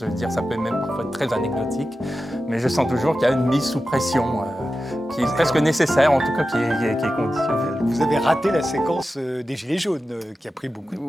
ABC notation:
X:1
M:4/4
L:1/16
Q:"Swing" 1/4=186
K:F
V:1 name="Upright piano"
z2 [Gg]2 [Aa]2 [cc']2 [ee']2 [d=bd']4- [dbd'] c' | [Bb]2 [Geg]12 z2 | z2 [Gg]2 [Aa]2 [cc']2 [ee']2 [dd']4- [dd'] c' | [cc']2 [Afa]12 [_d_d']2 |
[dd']2 [ec'e']6 [fc'f']4 [aa']2 [gg']2 | [ff']2 [gg']4 [fd'f']4 [ee']2 [dd']2 z2 | z2 [Aa]2 [Bb]2 [_d_d']2 [ee']2 [Gg]2 [Aa]2 [Gg]2 |]
V:2 name="Upright piano"
[F,,F,]4 [A,CF]4 [G,,,G,,]4 [G,=B,F]4 | [C,,C,]4 [B,CE]4 [G,,,G,,]4 [B,CE]4 | [F,,F,]4 [A,CF]4 [C,,C,]4 [B,CE]4 | [F,,F,]4 [A,CF]4 [C,,C,]4 [A,CF]4 |
[C,,C,]4 [B,CG]4 [F,,F,]4 [A,CF]4 | [B,,D]4 [C,E]4 [D,F]4 [C,E]4 | [B,,,B,,]4 [B,_DF]4 [C,,C,]4 [G,C]4 |]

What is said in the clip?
Je veux dire, ça peut même parfois être très anecdotique. Mais je sens toujours qu'il y a une mise sous pression qui est presque nécessaire, en tout cas qui est, qui est, conditionnelle. Vous avez raté la séquence euh, des Gilets jaunes, euh, qui a pris beaucoup de